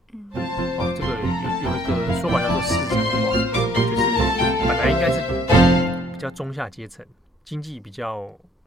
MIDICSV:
0, 0, Header, 1, 6, 480
1, 0, Start_track
1, 0, Key_signature, -1, "major"
1, 0, Tempo, 433213
1, 397, Time_signature, 6, 3, 24, 8
1, 1832, Tempo, 420757
1, 4712, Tempo, 443131
1, 7112, Tempo, 429492
1, 8979, End_track
2, 0, Start_track
2, 0, Title_t, "Violin section"
2, 0, Program_c, 0, 48
2, 402, Note_on_c, 0, 81, 54
2, 852, Note_off_c, 0, 81, 0
2, 891, Note_on_c, 0, 86, 56
2, 980, Note_off_c, 0, 86, 0
2, 1130, Note_on_c, 0, 84, 54
2, 1218, Note_off_c, 0, 84, 0
2, 1373, Note_on_c, 0, 82, 56
2, 1598, Note_off_c, 0, 82, 0
2, 1613, Note_on_c, 0, 81, 54
2, 1836, Note_off_c, 0, 81, 0
2, 1838, Note_on_c, 0, 79, 61
2, 2074, Note_on_c, 0, 76, 66
2, 2078, Note_off_c, 0, 79, 0
2, 2315, Note_off_c, 0, 76, 0
2, 2325, Note_on_c, 0, 77, 64
2, 2417, Note_off_c, 0, 77, 0
2, 2557, Note_on_c, 0, 79, 74
2, 2785, Note_on_c, 0, 81, 67
2, 2786, Note_off_c, 0, 79, 0
2, 3020, Note_on_c, 0, 82, 74
2, 3024, Note_off_c, 0, 81, 0
2, 3111, Note_off_c, 0, 82, 0
2, 3263, Note_on_c, 0, 84, 82
2, 3734, Note_on_c, 0, 89, 86
2, 3736, Note_off_c, 0, 84, 0
2, 3825, Note_off_c, 0, 89, 0
2, 3984, Note_on_c, 0, 86, 94
2, 4075, Note_off_c, 0, 86, 0
2, 4226, Note_on_c, 0, 84, 87
2, 4317, Note_off_c, 0, 84, 0
2, 4476, Note_on_c, 0, 82, 85
2, 4710, Note_on_c, 0, 81, 94
2, 4711, Note_off_c, 0, 82, 0
2, 4942, Note_on_c, 0, 79, 94
2, 4945, Note_off_c, 0, 81, 0
2, 5028, Note_off_c, 0, 79, 0
2, 5180, Note_on_c, 0, 77, 78
2, 5411, Note_off_c, 0, 77, 0
2, 5418, Note_on_c, 0, 76, 81
2, 6155, Note_off_c, 0, 76, 0
2, 6157, Note_on_c, 0, 77, 86
2, 6422, Note_off_c, 0, 77, 0
2, 8979, End_track
3, 0, Start_track
3, 0, Title_t, "Violin section"
3, 0, Program_c, 1, 48
3, 397, Note_on_c, 1, 72, 46
3, 1079, Note_off_c, 1, 72, 0
3, 1115, Note_on_c, 1, 69, 49
3, 1829, Note_off_c, 1, 69, 0
3, 1831, Note_on_c, 1, 70, 54
3, 2536, Note_off_c, 1, 70, 0
3, 2552, Note_on_c, 1, 74, 67
3, 3249, Note_off_c, 1, 74, 0
3, 3267, Note_on_c, 1, 72, 61
3, 3988, Note_off_c, 1, 72, 0
3, 3992, Note_on_c, 1, 70, 69
3, 4714, Note_off_c, 1, 70, 0
3, 4720, Note_on_c, 1, 69, 77
3, 5419, Note_off_c, 1, 69, 0
3, 5419, Note_on_c, 1, 72, 68
3, 5782, Note_off_c, 1, 72, 0
3, 6145, Note_on_c, 1, 69, 72
3, 6147, Note_on_c, 1, 72, 80
3, 6416, Note_off_c, 1, 69, 0
3, 6417, Note_off_c, 1, 72, 0
3, 8979, End_track
4, 0, Start_track
4, 0, Title_t, "Viola section"
4, 0, Program_c, 2, 48
4, 393, Note_on_c, 2, 60, 40
4, 395, Note_on_c, 2, 65, 39
4, 481, Note_off_c, 2, 60, 0
4, 484, Note_off_c, 2, 65, 0
4, 638, Note_on_c, 2, 60, 38
4, 639, Note_on_c, 2, 65, 36
4, 727, Note_off_c, 2, 60, 0
4, 728, Note_off_c, 2, 65, 0
4, 877, Note_on_c, 2, 65, 35
4, 880, Note_on_c, 2, 60, 36
4, 966, Note_off_c, 2, 65, 0
4, 968, Note_off_c, 2, 60, 0
4, 1124, Note_on_c, 2, 60, 35
4, 1125, Note_on_c, 2, 65, 40
4, 1213, Note_off_c, 2, 60, 0
4, 1213, Note_off_c, 2, 65, 0
4, 1355, Note_on_c, 2, 65, 37
4, 1356, Note_on_c, 2, 60, 40
4, 1444, Note_off_c, 2, 60, 0
4, 1444, Note_off_c, 2, 65, 0
4, 1595, Note_on_c, 2, 65, 34
4, 1598, Note_on_c, 2, 60, 39
4, 1684, Note_off_c, 2, 65, 0
4, 1687, Note_off_c, 2, 60, 0
4, 1830, Note_on_c, 2, 64, 45
4, 1831, Note_on_c, 2, 60, 48
4, 1921, Note_off_c, 2, 64, 0
4, 1922, Note_off_c, 2, 60, 0
4, 2074, Note_on_c, 2, 60, 45
4, 2076, Note_on_c, 2, 64, 42
4, 2165, Note_off_c, 2, 60, 0
4, 2167, Note_off_c, 2, 64, 0
4, 2313, Note_on_c, 2, 64, 42
4, 2316, Note_on_c, 2, 60, 40
4, 2404, Note_off_c, 2, 64, 0
4, 2407, Note_off_c, 2, 60, 0
4, 2546, Note_on_c, 2, 60, 47
4, 2551, Note_on_c, 2, 64, 50
4, 2637, Note_off_c, 2, 60, 0
4, 2642, Note_off_c, 2, 64, 0
4, 2775, Note_on_c, 2, 60, 46
4, 2777, Note_on_c, 2, 64, 51
4, 2866, Note_off_c, 2, 60, 0
4, 2868, Note_off_c, 2, 64, 0
4, 3013, Note_on_c, 2, 64, 48
4, 3016, Note_on_c, 2, 60, 44
4, 3104, Note_off_c, 2, 64, 0
4, 3107, Note_off_c, 2, 60, 0
4, 3257, Note_on_c, 2, 60, 60
4, 3258, Note_on_c, 2, 65, 58
4, 3348, Note_off_c, 2, 60, 0
4, 3349, Note_off_c, 2, 65, 0
4, 3498, Note_on_c, 2, 60, 53
4, 3501, Note_on_c, 2, 65, 53
4, 3589, Note_off_c, 2, 60, 0
4, 3593, Note_off_c, 2, 65, 0
4, 3750, Note_on_c, 2, 60, 52
4, 3750, Note_on_c, 2, 65, 49
4, 3841, Note_off_c, 2, 60, 0
4, 3841, Note_off_c, 2, 65, 0
4, 3984, Note_on_c, 2, 55, 57
4, 3986, Note_on_c, 2, 65, 60
4, 4075, Note_off_c, 2, 55, 0
4, 4078, Note_off_c, 2, 65, 0
4, 4227, Note_on_c, 2, 65, 59
4, 4229, Note_on_c, 2, 55, 57
4, 4318, Note_off_c, 2, 65, 0
4, 4320, Note_off_c, 2, 55, 0
4, 4469, Note_on_c, 2, 65, 55
4, 4471, Note_on_c, 2, 55, 54
4, 4560, Note_off_c, 2, 65, 0
4, 4562, Note_off_c, 2, 55, 0
4, 4717, Note_on_c, 2, 65, 65
4, 4718, Note_on_c, 2, 57, 63
4, 4803, Note_off_c, 2, 65, 0
4, 4805, Note_off_c, 2, 57, 0
4, 4958, Note_on_c, 2, 57, 61
4, 4958, Note_on_c, 2, 65, 59
4, 5044, Note_off_c, 2, 57, 0
4, 5045, Note_off_c, 2, 65, 0
4, 5188, Note_on_c, 2, 65, 55
4, 5190, Note_on_c, 2, 57, 52
4, 5275, Note_off_c, 2, 65, 0
4, 5276, Note_off_c, 2, 57, 0
4, 5424, Note_on_c, 2, 58, 57
4, 5427, Note_on_c, 2, 67, 59
4, 5511, Note_off_c, 2, 58, 0
4, 5513, Note_off_c, 2, 67, 0
4, 5661, Note_on_c, 2, 67, 49
4, 5662, Note_on_c, 2, 58, 54
4, 5747, Note_off_c, 2, 67, 0
4, 5749, Note_off_c, 2, 58, 0
4, 5909, Note_on_c, 2, 67, 49
4, 5911, Note_on_c, 2, 58, 48
4, 5996, Note_off_c, 2, 67, 0
4, 5997, Note_off_c, 2, 58, 0
4, 6156, Note_on_c, 2, 60, 72
4, 6157, Note_on_c, 2, 53, 69
4, 6422, Note_off_c, 2, 53, 0
4, 6422, Note_off_c, 2, 60, 0
4, 8979, End_track
5, 0, Start_track
5, 0, Title_t, "Cello section"
5, 0, Program_c, 3, 48
5, 403, Note_on_c, 3, 41, 46
5, 492, Note_off_c, 3, 41, 0
5, 650, Note_on_c, 3, 41, 37
5, 738, Note_off_c, 3, 41, 0
5, 898, Note_on_c, 3, 41, 36
5, 987, Note_off_c, 3, 41, 0
5, 1129, Note_on_c, 3, 41, 42
5, 1217, Note_off_c, 3, 41, 0
5, 1374, Note_on_c, 3, 41, 45
5, 1463, Note_off_c, 3, 41, 0
5, 1606, Note_on_c, 3, 41, 44
5, 1694, Note_off_c, 3, 41, 0
5, 1841, Note_on_c, 3, 41, 49
5, 1932, Note_off_c, 3, 41, 0
5, 2089, Note_on_c, 3, 41, 47
5, 2180, Note_off_c, 3, 41, 0
5, 2322, Note_on_c, 3, 41, 49
5, 2413, Note_off_c, 3, 41, 0
5, 2553, Note_on_c, 3, 41, 52
5, 2644, Note_off_c, 3, 41, 0
5, 2791, Note_on_c, 3, 41, 58
5, 2882, Note_off_c, 3, 41, 0
5, 3027, Note_on_c, 3, 41, 55
5, 3119, Note_off_c, 3, 41, 0
5, 3276, Note_on_c, 3, 45, 62
5, 3367, Note_off_c, 3, 45, 0
5, 3509, Note_on_c, 3, 45, 61
5, 3600, Note_off_c, 3, 45, 0
5, 3753, Note_on_c, 3, 45, 58
5, 3845, Note_off_c, 3, 45, 0
5, 3989, Note_on_c, 3, 46, 63
5, 4081, Note_off_c, 3, 46, 0
5, 4229, Note_on_c, 3, 46, 65
5, 4320, Note_off_c, 3, 46, 0
5, 4469, Note_on_c, 3, 46, 64
5, 4560, Note_off_c, 3, 46, 0
5, 4715, Note_on_c, 3, 48, 74
5, 4802, Note_off_c, 3, 48, 0
5, 4950, Note_on_c, 3, 48, 62
5, 5036, Note_off_c, 3, 48, 0
5, 5184, Note_on_c, 3, 48, 63
5, 5271, Note_off_c, 3, 48, 0
5, 5419, Note_on_c, 3, 48, 64
5, 5505, Note_off_c, 3, 48, 0
5, 5659, Note_on_c, 3, 48, 62
5, 5746, Note_off_c, 3, 48, 0
5, 5908, Note_on_c, 3, 48, 61
5, 5994, Note_off_c, 3, 48, 0
5, 6158, Note_on_c, 3, 41, 83
5, 6423, Note_off_c, 3, 41, 0
5, 8979, End_track
6, 0, Start_track
6, 0, Title_t, "Double bass section"
6, 0, Program_c, 4, 48
6, 393, Note_on_c, 4, 29, 43
6, 482, Note_off_c, 4, 29, 0
6, 645, Note_on_c, 4, 29, 37
6, 734, Note_off_c, 4, 29, 0
6, 888, Note_on_c, 4, 29, 35
6, 977, Note_off_c, 4, 29, 0
6, 1130, Note_on_c, 4, 29, 43
6, 1219, Note_off_c, 4, 29, 0
6, 1364, Note_on_c, 4, 29, 44
6, 1453, Note_off_c, 4, 29, 0
6, 1601, Note_on_c, 4, 29, 42
6, 1690, Note_off_c, 4, 29, 0
6, 1838, Note_on_c, 4, 29, 52
6, 1929, Note_off_c, 4, 29, 0
6, 2086, Note_on_c, 4, 29, 44
6, 2177, Note_off_c, 4, 29, 0
6, 2322, Note_on_c, 4, 29, 46
6, 2413, Note_off_c, 4, 29, 0
6, 2556, Note_on_c, 4, 29, 59
6, 2647, Note_off_c, 4, 29, 0
6, 2794, Note_on_c, 4, 29, 53
6, 2885, Note_off_c, 4, 29, 0
6, 3024, Note_on_c, 4, 29, 55
6, 3116, Note_off_c, 4, 29, 0
6, 3267, Note_on_c, 4, 33, 59
6, 3358, Note_off_c, 4, 33, 0
6, 3514, Note_on_c, 4, 33, 53
6, 3605, Note_off_c, 4, 33, 0
6, 3745, Note_on_c, 4, 33, 56
6, 3836, Note_off_c, 4, 33, 0
6, 3986, Note_on_c, 4, 34, 64
6, 4077, Note_off_c, 4, 34, 0
6, 4231, Note_on_c, 4, 34, 60
6, 4322, Note_off_c, 4, 34, 0
6, 4475, Note_on_c, 4, 34, 54
6, 4567, Note_off_c, 4, 34, 0
6, 4712, Note_on_c, 4, 36, 68
6, 4799, Note_off_c, 4, 36, 0
6, 4949, Note_on_c, 4, 36, 61
6, 5036, Note_off_c, 4, 36, 0
6, 5187, Note_on_c, 4, 36, 60
6, 5273, Note_off_c, 4, 36, 0
6, 5413, Note_on_c, 4, 36, 69
6, 5500, Note_off_c, 4, 36, 0
6, 5658, Note_on_c, 4, 36, 63
6, 5744, Note_off_c, 4, 36, 0
6, 5911, Note_on_c, 4, 36, 56
6, 5997, Note_off_c, 4, 36, 0
6, 6162, Note_on_c, 4, 29, 84
6, 6425, Note_off_c, 4, 29, 0
6, 8979, End_track
0, 0, End_of_file